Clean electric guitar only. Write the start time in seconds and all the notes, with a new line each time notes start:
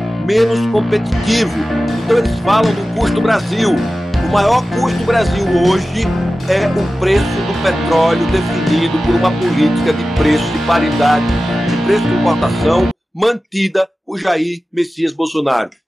Already playing: A#2
0.00 F4
0.38 A#3
0.76 D3
1.13 D3 A#3 D4 F4
1.70 D3 A#3 D4 F4
2.08 D3 A#3 D4 F4
2.45 D3 A#3 D4 F4
3.02 D3 A#3 D4 F4
3.59 D3 A#3 D4 F4
4.15 F3 G#3 C4 F4
4.71 F3 G#3 C4 F4
5.09 F3 G#3 C4 F4
5.47 F3 G#3 C4 F4
6.04 F3 G#3 C4 F4
6.59 F3 G#3 C4 F4
7.16 D3 A#3 D4 F4
7.72 D3 A#3 D4 F4
8.11 D3 A#3 D4 F4
8.49 D3 A#3 D4 F4
9.04 D3 A#3 D4 F4
9.61 D3 A#3 D4 F4
10.17 D3 A#3 D4 F4
10.74 D3 A#3 D4 F4
11.11 D3 A#3 D4 F4
11.48 D3 A#3 D4 F4
12.04 D3 A#3 D4 F4
12.61 D3 A#3 D4 F4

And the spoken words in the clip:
menos competitivo. Então eles falam do custo Brasil. O maior custo Brasil hoje é o preço do petróleo definido por uma política de preços de paridade, de preço de importação mantida por Jair Messias Bolsonaro.